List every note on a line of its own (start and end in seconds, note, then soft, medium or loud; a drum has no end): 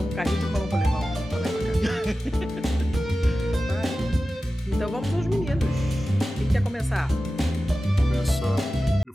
0.00 0.69 E3 medium
0.00 0.69 A3 medium
0.00 0.70 D4 medium
0.00 0.70 G4 medium
0.00 0.70 B4 medium
0.11 muted fingered electric bass stroke soft
0.11 ride medium
0.11 low conga medium
0.25 0.52 E2 medium
0.25 0.41 G4 medium
0.25 snare medium
0.25 ride medium
0.41 0.56 B4 medium
0.41 ride medium
0.55 0.71 D5 medium
0.55 muted fingered electric bass stroke soft
0.55 kick medium
0.55 hi-hat pedal medium
0.55 low conga medium
0.70 0.83 G2 medium
0.70 0.85 G5 medium
0.70 ride medium
0.70 high conga medium
0.83 1.25 A#1 loud
0.83 1.83 E3 medium
0.83 1.83 A3 medium
0.83 1.83 D4 medium
0.83 1.83 G4 medium
0.83 1.83 C5 medium
0.83 1.01 A5 medium
0.83 kick loud
0.83 ride medium
1.01 1.15 F5 medium
1.01 ride medium
1.15 1.31 D5 medium
1.15 hi-hat pedal medium
1.30 1.43 F2 medium
1.30 1.45 A#4 medium
1.30 snare soft
1.30 ride medium
1.44 2.02 A4 medium
1.44 snare loud
1.44 ride medium
1.60 1.73 A#1 medium
1.60 snare soft
1.60 ride medium
1.60 high conga medium
1.74 1.88 F2 medium
1.74 kick medium
1.74 snare soft
1.74 hi-hat pedal medium
1.74 low conga medium
1.90 muted fingered electric bass stroke soft
1.90 ride soft
2.04 2.31 A#1 medium
2.04 ride medium
2.20 ride medium
2.32 3.08 E3 medium
2.32 3.08 A3 medium
2.32 3.08 D4 medium
2.32 3.08 G4 medium
2.32 3.08 A4 medium
2.32 kick medium
2.32 hi-hat pedal medium
2.49 muted fingered electric bass stroke soft
2.49 ride medium
2.63 2.90 D2 medium
2.63 snare loud
2.63 ride medium
2.80 ride medium
2.93 3.49 A#4 medium
2.93 kick medium
2.93 snare soft
2.93 hi-hat pedal medium
2.93 low conga medium
3.09 3.22 F2 medium
3.09 ride medium
3.09 high conga medium
3.23 3.63 A#1 loud
3.23 4.21 E3 medium
3.23 4.21 A#3 medium
3.23 4.22 D4 medium
3.23 4.22 G4 medium
3.23 4.22 C5 medium
3.23 kick loud
3.23 ride medium
3.40 ride medium
3.53 4.39 C5 medium
3.53 kick medium
3.53 hi-hat pedal medium
3.69 3.81 F2 medium
3.69 ride medium
3.83 snare loud
3.83 ride medium
3.99 4.11 A#1 medium
3.99 snare soft
3.99 ride medium
3.99 high conga medium
4.12 4.26 F2 medium
4.12 kick medium
4.12 hi-hat pedal medium
4.12 high conga medium
4.12 low conga medium
4.29 muted fingered electric bass stroke soft
4.29 ride soft
4.43 4.68 A#1 medium
4.43 ride medium
4.58 ride medium
4.72 5.46 E3 medium
4.72 5.46 A3 medium
4.72 5.46 D4 medium
4.72 5.46 G4 medium
4.72 5.46 A4 medium
4.72 kick medium
4.72 hi-hat pedal medium
4.72 high conga medium
4.88 muted fingered electric bass stroke soft
4.88 ride soft
5.03 5.16 G1 medium
5.03 snare medium
5.18 5.30 A1 medium
5.32 5.46 A#1 medium
5.32 hi-hat pedal medium
5.32 mid tom medium
5.32 low conga medium
5.47 5.60 C2 medium
5.47 floor tom medium
5.47 high conga medium
5.61 6.01 C2 loud
5.61 6.59 E3 medium
5.61 6.59 A3 medium
5.61 6.60 D4 medium
5.61 6.60 G4 medium
5.61 6.60 C5 medium
5.61 kick loud
5.61 crash medium
5.61 ride medium
5.77 snare soft
5.77 ride soft
5.90 hi-hat pedal medium
6.06 6.19 G2 medium
6.06 snare soft
6.06 ride medium
6.20 snare loud
6.20 ride medium
6.36 6.49 C2 medium
6.36 snare soft
6.36 ride medium
6.36 high conga medium
6.50 6.64 G2 medium
6.50 kick medium
6.50 snare soft
6.50 hi-hat pedal medium
6.50 high conga medium
6.50 low conga medium
6.66 muted fingered electric bass stroke soft
6.66 ride medium
6.80 7.06 C2 medium
6.80 ride medium
6.96 ride medium
7.09 7.84 E3 medium
7.09 7.84 A3 medium
7.09 7.84 D4 medium
7.09 7.84 G4 medium
7.09 7.84 C5 medium
7.09 kick medium
7.09 hi-hat pedal medium
7.09 high conga medium
7.25 muted fingered electric bass stroke soft
7.25 ride medium
7.25 low conga medium
7.38 7.65 E2 medium
7.38 snare loud
7.38 ride medium
7.54 ride medium
7.68 8.25 D5 medium
7.68 muted fingered electric bass stroke soft
7.68 kick medium
7.68 snare soft
7.68 hi-hat pedal medium
7.68 low conga medium
7.83 7.97 G2 medium
7.83 ride medium
7.83 high conga medium
7.97 8.38 C2 loud
7.97 8.96 E3 medium
7.97 8.97 A3 medium
7.97 8.97 D4 medium
7.97 8.97 G4 medium
7.97 8.97 B4 medium
7.97 kick loud
7.97 ride medium
8.14 snare soft
8.14 ride medium
8.28 9.03 E5 medium
8.28 kick medium
8.28 hi-hat pedal medium
8.44 8.56 G2 medium
8.44 snare soft
8.44 ride medium
8.57 snare loud
8.57 ride medium
8.73 8.86 C2 medium
8.73 snare soft
8.73 ride medium
8.73 high conga medium
8.87 9.01 G2 medium
8.87 kick medium
8.87 hi-hat pedal medium
8.87 high conga medium
8.87 low conga medium